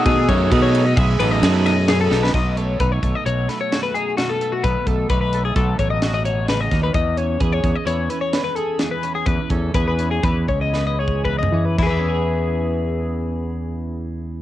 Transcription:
<<
  \new Staff \with { instrumentName = "Glockenspiel" } { \time 5/4 \key e \major \tempo 4 = 130 dis'''1 r4 | r1 r4 | r1 r4 | r1 r4 |
r1 r4 | r1 r4 | }
  \new Staff \with { instrumentName = "Clean electric guitar" } { \time 5/4 \key e \major gis'8 cis''8 b'16 cis''8 dis''16 e''8 b'16 dis''8 b'16 dis''8 gis'16 a'8 b'16 | dis''8 cis''8 b'16 cis''8 dis''16 cis''8 b'16 cis''8 b'16 gis'8 fis'16 a'8 fis'16 | b'8 a'8 b'16 b'8 gis'16 a'8 cis''16 dis''8 dis''16 cis''8 b'16 dis''8 b'16 | dis''8 cis''8 b'16 cis''8 dis''16 cis''8 b'16 cis''8 b'16 a'8 gis'16 b'8 gis'16 |
b'8 a'8 b'16 b'8 gis'16 b'8 cis''16 dis''8 dis''16 cis''8 b'16 dis''8 b'16 | <e' gis' b' e''>1~ <e' gis' b' e''>4 | }
  \new Staff \with { instrumentName = "Clean electric guitar" } { \time 5/4 \key e \major << { <a dis' gis'>8 dis'8 gis'8 dis'8 gis'8 a8 gis'4 <a dis' gis'>8 dis'8 | r8 a8 dis'8 a4 a8 fis'8 dis'4 a8~ | a8 a8 dis'8 a4 a8 fis'8 dis'4. | r8 cis'8 gis'8 cis'4 cis'8 b'8 gis'4 cis'8 |
r8 cis'8 gis'8 cis'4 cis'8 b'8 gis'4 cis'8 | <e cis' gis'>1~ <e cis' gis'>4 | } \\ { b,4 fis4. fis,4. b,4 | b,2 fis2 b,4 | b,2 fis2 cis8 dis8 | e,2 e2 e,4 |
e,2 e2 e,4 | e,1~ e,4 | } >> }
  \new Staff \with { instrumentName = "Overdriven electric guitar" } { \time 5/4 \key e \major <fis b dis' a'>8 <fis b dis' a'>8 <fis b dis' a'>8 r4 <fis b dis' a'>8 <fis b dis' a'>8 r4 <fis b dis' a'>8 | r1 r4 | r1 r4 | r1 r4 |
r1 r4 | r1 r4 | }
  \new Staff \with { instrumentName = "Fingered electric bass" } { \clef bass \time 5/4 \key e \major b,8 fis,8 b,4 b,,8 a,,8 fis,4. b,,8 | b,,4 b,,8 b,,16 r16 b,,8 r2 r8 | b,,16 r16 b,,8 b,,4 b,,8 a,,2 dis,8 | e,4 e,8 e,16 r16 e,8 r2 r8 |
e,16 r16 e,8 e,4 e,8 cis,2 e8 | e,1~ e,4 | }
  \new DrumStaff \with { instrumentName = "Drums" } \drummode { \time 5/4 <bd cymr>8 <bd cymr>8 <bd cymr>8 cymr8 <bd cymr>8 cymr8 <cymr sn>8 <cymr sn>8 \tuplet 3/2 { <cymr sn>16 r16 r16 sn16 r16 sn16 } | <cymc bd>8 hh8 <hh bd>8 <hh bd>8 hh8 <hh sn>8 <hh sn>8 hh8 <hh sn>8 hh8 | <hh bd>8 <hh bd>8 <hh bd>8 hh8 <hh bd>8 <hh bd>8 <hh sn>8 hh8 <hh sn>8 <hh bd sn>8 | <hh bd>8 hh8 <hh bd>8 <hh bd>8 hh8 hh8 <hh sn>8 hh8 <hh sn>8 hh8 |
<hh bd>8 <hh bd>8 <hh bd>8 hh8 <hh bd>8 <hh bd>8 \tuplet 3/2 { sn8 r8 bd8 bd8 tomfh8 r8 } | <cymc bd>4 r4 r4 r4 r4 | }
>>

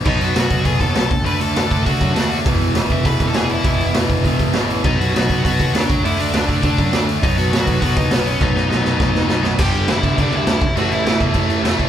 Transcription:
<<
  \new Staff \with { instrumentName = "Lead electric guitar" } { \time 4/4 \key b \mixolydian \tempo 4 = 202 <dis' dis''>8 <fis' fis''>4. <gis' gis''>8 <a' a''>4. | <b' b''>8 <a' a''>4. <fis' fis''>4 <fis' fis''>8. r16 | r4. <e' e''>8 <b' b''>8. <a' a''>16 <gis' gis''>8 <e' e''>8~ | <e' e''>4 r2. |
<dis' dis''>8 <fis' fis''>4. <fis' fis''>4 <d' d''>4 | <e' e''>8 <d' d''>4. <d' d''>4. r8 | <dis' dis''>8 <fis' fis''>4. <fis' fis''>8 <dis' dis''>8 <b b'>8 <cis' cis''>8 | <dis' dis''>2.~ <dis' dis''>8 r8 |
<g' g''>4 <e' e''>4 <d' d''>8 <e' e''>4. | <fis' fis''>8 <e' e''>4 r2 r8 | }
  \new Staff \with { instrumentName = "Distorted electric guitar" } { \clef bass \time 4/4 \key b \mixolydian <b, fis b>4 <b, fis b>4 <b, fis b>4 <b, fis b>8 r8 | <d a d'>4 <d a d'>4 <d a d'>4 <d a d'>4 | <e, b, e>4 <e, b, e>4 <e, b, e>4 <e, b, e>4 | <e, b, e>4 <e, b, e>4 <e, b, e>4 <e, b, e>4 |
<b, fis b>4 <b, fis b>4 <b, fis b>4 <b, fis b>8 r8 | <d a d'>4 <d a d'>4 <d a d'>4 <d a d'>4 | <b, fis b>4 <b, fis b>4 <b, fis b>4 <b, fis b>4 | <b, fis b>4 <b, fis b>4 <b, fis b>4 <b, fis b>4 |
<g, d g>4 <g, d g>4 <g, d g>4 <g, d g>8 r8 | <a, e a>4 <a, e a>4 <a, e a>4 <a, e a>4 | }
  \new Staff \with { instrumentName = "Overdriven electric guitar" } { \clef bass \time 4/4 \key b \mixolydian <b, fis b>4 <b, fis b>4 <b, fis b>4 <b, fis b>8 r8 | <d a d'>4 <d a d'>4 <d a d'>4 <d a d'>4 | <e, b, e>4 <e, b, e>4 <e, b, e>4 <e, b, e>4 | <e, b, e>4 <e, b, e>4 <e, b, e>4 <e, b, e>4 |
<b, fis b>4 <b, fis b>4 <b, fis b>4 <b, fis b>8 r8 | <d a d'>4 <d a d'>4 <d a d'>4 <d a d'>4 | <b, fis b>4 <b, fis b>4 <b, fis b>4 <b, fis b>4 | <b, fis b>4 <b, fis b>4 <b, fis b>4 <b, fis b>4 |
<g, d g>4 <g, d g>4 <g, d g>4 <g, d g>8 r8 | <a, e a>4 <a, e a>4 <a, e a>4 <a, e a>4 | }
  \new Staff \with { instrumentName = "Picked electric bass" } { \clef bass \time 4/4 \key b \mixolydian b,,8 b,,8 b,,8 b,,8 b,,8 dis,8 b,,8 d,8 | d,8 d,8 d,8 d,8 d,8 fis,8 dis,4 | e,,8 e,,8 e,,8 e,,8 e,,8 gis,,8 e,,4 | e,,8 e,,8 e,,8 e,,8 e,,8 gis,,8 a,,4 |
b,,8 b,,8 b,,8 b,,8 b,,8 dis,8 dis,8 d,8 | d,8 d,8 d,8 d,8 d,8 fis,8 d,4 | b,,8 b,,8 b,,8 b,,8 b,,8 dis,8 b,,4 | b,,8 b,,8 b,,8 b,,8 b,,8 dis,8 b,,4 |
g,,8 g,,8 g,,8 g,,8 g,,8 d,8 d,8 a,,8 | a,,8 a,,8 a,,8 e,8 a,,8 a,8 e,8 a,,8 | }
  \new DrumStaff \with { instrumentName = "Drums" } \drummode { \time 4/4 <cymc bd>8 hho8 <hho sn>8 <hho bd>8 <hho bd>8 <hho bd>8 <hho sn>8 <hho bd>8 | hho8 hho8 <hho sn>8 <hho bd>8 <hho bd>8 <hho bd>8 <hho sn>8 hho8 | <hho bd>8 hho8 <hho sn>8 <hho bd>8 <hho bd>8 <hho bd>8 <hho sn>8 hho8 | <hho bd>8 hho8 <hho sn>8 <hho bd>8 <hho bd>8 <hho bd>8 <hho sn>8 hho8 |
<cymc bd>8 hho8 <hho sn>8 <hho bd>8 <hho bd>8 <hho bd>8 <hho sn>8 <hho bd>8 | hho8 hho8 <hho sn>8 <hho bd>8 <hho bd>8 <hho bd>8 <hho sn>8 hho8 | <hho bd>8 hho8 <hho sn>8 <hho bd>8 <hho bd>8 <hho bd>8 <hho sn>8 hho8 | <bd sn>8 sn8 sn8 sn8 <bd sn>8 sn8 sn8 sn8 |
<cymc bd>8 cymc8 <cymc sn>8 <cymc bd>8 <cymc bd>8 cymc8 <cymc sn>8 <cymc bd>8 | cymc8 cymc8 <cymc sn>8 <cymc bd>8 <cymc bd>8 cymc8 <cymc sn>8 <cymc bd>8 | }
>>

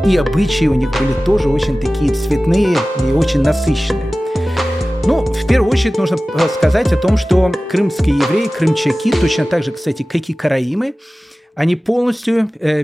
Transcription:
<<
  \new Staff \with { instrumentName = "Nylon-string guitar" } { \time 4/4 \key a \minor \tempo 4 = 132 g'8 g'8 a'8. b'16 c''4 a'4 | g'8 g'8 a'8. b'16 c''4 c''8 e''8 | g'8 g'8 a'8. b'16 c''4 a'4 | g'8 g'8 a'8. b'16 c''4 c''8 e''8 |
g'8 g'8 a'8. b'16 c''4 a'4 | a'2. r4 | r1 | }
  \new Staff \with { instrumentName = "808-style bass" } { \clef bass \time 4/4 \key a \minor f,,4. f,,4 f,,8 f,,8 f,,8 | a,,8 a,,4~ a,,16 r8. a,,8 a,,8 c,8 | a,,4 r8 e,4 a,,8 a,,8 a,,8 | r1 |
r1 | r1 | r1 | }
  \new DrumStaff \with { instrumentName = "Drums" } \drummode { \time 4/4 r8 ss8 r4 hc4 r8 ss8 | hh8 hh8 hh8 hh8 <hc hh>8 hh8 hh8 hh8 | hh8 <hh ss>8 hh8 hh8 <hc hh>8 hh8 \tuplet 3/2 { hh16 r16 r16 hh16 hh16 hh16 } | <hh bd>8 <hh bd>8 hh8 hh8 <hc hh>8 <hh bd>8 <hh bd>8 <hh bd>8 |
<hh bd>8 <hh ss>8 hh8 <hh bd>8 \tuplet 3/2 { <hc hh>16 r16 r16 hh16 hh16 hh16 } hh8 <hho ss>8 | <hho bd sn>4 r4 r4 r4 | r4 r4 r4 r4 | }
>>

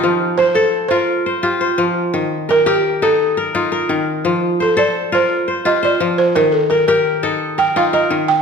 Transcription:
<<
  \new Staff \with { instrumentName = "Balafon" } { \time 12/8 \key f \mixolydian \tempo 4. = 114 r4 c''8 a'4 c''4 r2 r8 | r4 bes'8 g'4 a'4 r2 r8 | r4 a'8 d''4 c''4 r8 ees''8 d''4 c''8 | bes'8 a'8 bes'8 bes'4. r8 g''8 f''8 ees''4 g''8 | }
  \new Staff \with { instrumentName = "Kora" } { \time 12/8 \key f \mixolydian << { ees'16 r8. c''4. bes'4 c''8 g'8 c''4. | r4 bes'8 bes'4 a'4 bes'8 f'8 bes'4. | r4 c''8 c''4 bes'4 c''8 g'8 c''4. | r4 bes'8 bes'4 a'4 bes'8 f'8 bes'4. | } \\ { f4 r8 a'4 f'4 r8 f'4 f4 | ees4 r8 g'4 ees'4 r8 ees'4 ees4 | f4 r8 a'4 f'4 r8 f'4 f4 | ees4 r8 g'4 ees'4 r8 ees'4 ees4 | } >> }
>>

